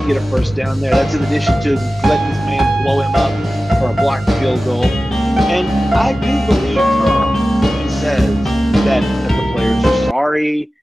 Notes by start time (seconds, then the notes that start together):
0.08 G#1, open hi-hat
0.37 kick, closed hi-hat
0.64 G#1, open hi-hat
0.92 G#1 F5, kick, snare, closed hi-hat
1.20 G#1, open hi-hat
1.47 G#1 F5, kick, closed hi-hat
1.76 G#1, open hi-hat
2.04 G#1 G#5, kick, snare, closed hi-hat
2.31 G#1, open hi-hat
2.59 G#1 G#5, kick, closed hi-hat
2.87 G#1, open hi-hat
3.14 G#1 F5, kick, snare, closed hi-hat
3.43 G#1, open hi-hat
3.70 G#1 F5, kick, closed hi-hat
3.98 G#1 F5, open hi-hat
4.27 G#1, kick, snare, closed hi-hat
4.55 G#1, open hi-hat
4.82 C#2 C#3 G#3 C#4 F4 G#4, kick, closed hi-hat
5.11 C#2 A#3 G4, open hi-hat
5.26 G#3 C#4 F4
5.36 C#2 C#4 G#4 G5, kick, snare, closed hi-hat
5.67 C#2 C#3 G#3 C#4 F4, open hi-hat
5.91 C#2 C#3 G#3 C#4 F4 F5, kick, closed hi-hat
6.22 C#2 C4 G#4, open hi-hat
6.50 C#2 C#3 G#3 C#4 F4, kick, snare, closed hi-hat
6.76 C#2 C#3 G#3 A#3 C#4 G4 C#5, open hi-hat
7.03 C#2 C#5, kick
7.07 C#3 G#3 C#4 F4 G#4, closed hi-hat
7.34 C#2 A#3 G4, open hi-hat
7.49 G#3 C#4 F4
7.62 C#2 C#4 G#4, kick, snare, closed hi-hat
7.89 C#2 C#3 G#3 C#4 F4, open hi-hat
8.17 C#2 C#3 G#3 C#4 F4, kick, closed hi-hat
8.45 C#2 A#3 G4, open hi-hat
8.73 C#2 C#3 G#3 C#4 F4, kick, snare, closed hi-hat
9.01 C2 C3 G3 A#3 C4 E4 A4, open hi-hat
9.29 C3 G3 A#3 E4 A#4, kick, closed hi-hat
9.57 C2 A#3 G4, open hi-hat
9.71 G3 A#3 E4
9.84 C2 C4 A4 C5, kick, snare, closed hi-hat